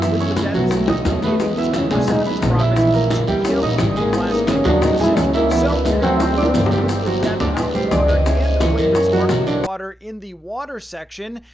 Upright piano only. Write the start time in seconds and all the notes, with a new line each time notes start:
0.03 E3 E4 E5
0.20 C#4 C#5 C#6
0.54 F#3 F#4 F#5
0.89 D#4 D#5 D#6
1.23 B3 B4 B5
1.58 E4 E5 E6
1.92 G#3 G#4 G#5
2.26 B3 B4 B5
2.59 E4 E5 E6
2.76 E3 E4 E5
2.94 A#3 A#4 A#5
3.27 G3 G4 G5
3.62 D#4 D#5 D#6
3.97 G#3 G#4 G#5
4.31 D#4 D#5 D#6
4.65 F#3 F#4 F#5
5.00 G#3 G#4 G#5
5.34 E4 E5 E6
5.51 E3 E4 E5
5.69 B3 B4 B5
6.03 F#3 F#4 F#5
6.37 D4 D5 D6
6.72 G3 G4 G5
7.06 F#3 F#4 F#5
7.40 D4 D5 D6
7.74 G3 G4 G5
7.91 D4 D5 D6
8.26 C#3 C#4 C#5
8.60 E3 E4 E5
8.95 C#4 C#5 C#6
9.12 F#3 F#4 F#5
9.47 D3 D4 D5